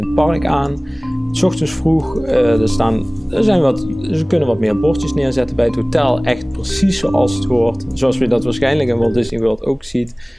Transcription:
<<
  \new Staff \with { instrumentName = "Marimba" } { \time 7/8 \key c \minor \tempo 4 = 90 d'8 c'4 c'8 ees'4 g'8 | d'8 c'4 c'8 ees'4 g'8 | d'8 c'4 c'8 ees'4 g'8 | d'8 c'4 c'8 ees'4 g'8 | }
  \new Staff \with { instrumentName = "Double bass" } { \clef bass \time 7/8 \key c \minor c,4~ c,16 c,16 bes,,4 c,8 r8 | g,4~ g,16 c,16 c8. g,4~ g,16 | c,4~ c,16 c,16 bes,,4 c,8 r8 | g,4~ g,16 c,16 c8. g,4~ g,16 | }
>>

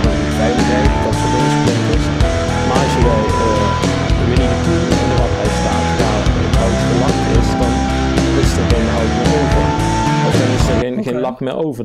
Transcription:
<<
  \new Staff \with { instrumentName = "Flute" } { \time 4/4 \key e \mixolydian \tempo 4 = 111 d''8 fis''8 gis''8 a''8 a''4 d''8. r16 | e''8 gis''8 a''8 b''8 b''4 e''8. r16 | e''8. r16 gis''4 gis''4. r8 | e''8. fis''16 g''8 g''2 r8 |
d''8 fis''8 gis''8 a''8 a''4 d''8. r16 | }
  \new Staff \with { instrumentName = "Clean electric guitar" } { \time 4/4 \key e \mixolydian <d a d' e'>4. <d a d' e'>2~ <d a d' e'>8 | <e gis b e'>4. <e gis b e'>2~ <e gis b e'>8 | <e gis b e'>4. <e gis b e'>2~ <e gis b e'>8 | <c g c' e'>4. <c g c' e'>2~ <c g c' e'>8 |
<d e a d'>4. <d e a d'>2~ <d e a d'>8 | }
  \new Staff \with { instrumentName = "Overdriven electric guitar" } { \time 4/4 \key e \mixolydian <d a d' e'>2~ <d a d' e'>8 <d a d' e'>8 <d a d' e'>4 | <e gis b e'>2~ <e gis b e'>8 <e gis b e'>8 <e gis b e'>4 | <e gis b e'>2~ <e gis b e'>8 <e gis b e'>8 <e gis b e'>4 | <c g c' e'>2~ <c g c' e'>8 <c g c' e'>8 <c g c' e'>4 |
<d e a e'>2~ <d e a e'>8 <d e a e'>8 <d e a e'>4 | }
  \new Staff \with { instrumentName = "Twelve-string acoustic guitar" } { \clef bass \time 4/4 \key e \mixolydian r1 | r1 | r1 | e8 c'8 e8 c'8 e8 e'8 c'8 e8 |
e8 a8 e8 a8 e8 d'8 a8 e8 | }
  \new Staff \with { instrumentName = "Picked electric bass" } { \clef bass \time 4/4 \key e \mixolydian d,4 d,4 a,,8 d8 a,8 d,8 | e,,8 e,,8 d,4 e,,8 e,,8 e,,8 e,,8 | e,,4 e,,4 b,,8 e,8 b,,8 e,,8 | c,8 c,8 a,,4 c,8 c,8 c,8 e,8 |
d,4 d,4 a,,8 d8 a,8 d,8 | }
  \new DrumStaff \with { instrumentName = "Drums" } \drummode { \time 4/4 <cymc bd>8 cymc8 <cymc sn>8 <cymc bd>8 cymc8 cymc8 <cymc sn>8 <cymc bd>8 | <cymc bd>8 cymc8 <cymc sn>8 <cymc bd>8 cymc8 cymc8 <cymc sn>8 <cymc bd>8 | <cymc bd>8 cymc8 <cymc sn>8 <cymc bd>8 cymc8 cymc8 <cymc sn>8 <cymc bd>8 | <cymc bd>8 cymc8 <cymc sn>8 <cymc bd>8 cymc8 cymc8 <cymc sn>8 <cymc bd>8 |
<cymc bd>8 cymc8 <cymc sn>8 <cymc bd>8 cymc8 cymc8 <cymc sn>8 <cymc bd>8 | }
>>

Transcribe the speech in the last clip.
Vanwege veiligheid, dat soort dingen, splinters. Maar als je bij eh, Winnie de Pooh in de wachtrij staat, waar het hout gelakt is, dan is er geen hout meer over. Of dan is er geen, geen lak meer over.